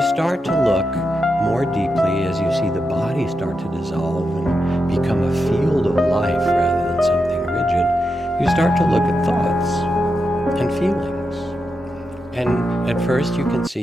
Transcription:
Already playing: C#2 C#3 C#4 F4
0.00 F5
0.45 C2 E5
0.95 E3
1.23 F5
1.46 C3
1.95 E3 E5
2.46 C3
2.96 E3
3.46 G3
3.95 E3
4.46 F1 F2
4.96 C3
5.46 G#3
5.96 C4 D#5
6.23 F5
6.46 F4 F5
6.99 D#5
7.48 F5
8.46 F1 F2 G#5
8.96 C#3
9.46 F3
9.96 G#3
10.46 C#4
12.46 A#1 A#2
12.96 F3
13.45 A#3

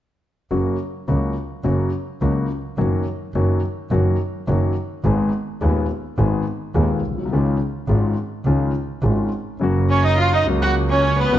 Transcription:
0.51 F#1 F#2 C#3 F#3 A#3 F#4
1.08 C#2 C#3 F#3 A#3 F#4
1.64 F#1 F#2 C#3 F#3 A#3 F#4
2.21 C#2 C#3 F#3 A#3 F#4
2.78 F#1 F#2 D#3 F#3 A#3 F#4
3.34 F#1 F#2 D#3 F#3 A#3 F#4
3.91 F#1 F#2 D#3 F#3 A#3 F#4
4.47 F#1 F#2 D#3 F#3 A#3 F#4
5.04 G#1 G#2 D#3 G#3 B3 G#4
5.61 D#1 D#2 D#3 G#3 B3 G#4
6.18 G#1 G#2 D#3 G#3 B3 G#4
6.75 D#1 D#2 D#3 G#3 B3 G#4
7.04 B1
7.11 A#1
7.18 B1
7.25 C2
7.32 C#2 C#3 D#3 G#3 C#4 F4
7.88 G#1 G#2 D#3 G#3 C#4 F4
8.45 C#2 C#3 D#3 G#3 C#4 F4
9.03 G#1 G#2 D#3 G#3 C#4 F4
9.60 F#1 F#2 C#3 F#3 A#3 F#4
9.90 C#4 C#5
10.04 D#4 D#5
10.18 F4 F5
10.33 D#4 D#5
10.46 C#2 C#3 F#3 A#3 F#4
10.62 F#4 F#5
10.90 C#4 C#5
11.19 B3 B4
11.32 F#1 F#2 C#3 F#3 A#3 F#4

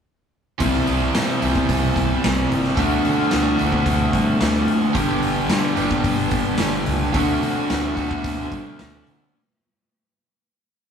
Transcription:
0.58 C2 C3 E3 G3 C4 E4, kick, open hi-hat
0.74 snare
0.87 C2, open hi-hat
1.15 C3, snare, open hi-hat
1.42 C2 C3 E3 G3 C4 E4, open hi-hat
1.55 kick
1.69 C2, kick, open hi-hat
1.96 C2, kick, open hi-hat
2.24 C2, snare, open hi-hat
2.52 G1, open hi-hat
2.64 snare
2.76 D2 D3 A3 C4 D4 F#4, kick, open hi-hat
3.05 D3, open hi-hat
3.31 D2, snare, open hi-hat
3.57 D2 D3 A3 C4 F#4, open hi-hat
3.72 kick
3.86 D2, kick, open hi-hat
4.13 G2, kick, open hi-hat
4.41 D2, snare, open hi-hat
4.67 D3, open hi-hat
4.93 G1 G2 D3 G3 B3 D4 G4, kick, open hi-hat
5.22 G1, open hi-hat
5.49 G2, snare, open hi-hat
5.75 G1 G2 D3 G3 B3 D4 G4, open hi-hat
5.91 kick
6.04 G1, kick, open hi-hat
6.31 G1, kick, open hi-hat
6.58 G1, snare, open hi-hat
6.86 C#2, open hi-hat
7.12 D2 D3 A3 C4 F#4, kick, open hi-hat
7.18 D4
7.42 D3, open hi-hat
7.70 D2, snare, open hi-hat
7.95 D2 D3 A3 C4 F#4, kick, open hi-hat
8.11 kick
8.24 D2, kick, open hi-hat
8.51 G2, kick, open hi-hat
8.79 D2, snare, open hi-hat
9.07 D3, open hi-hat

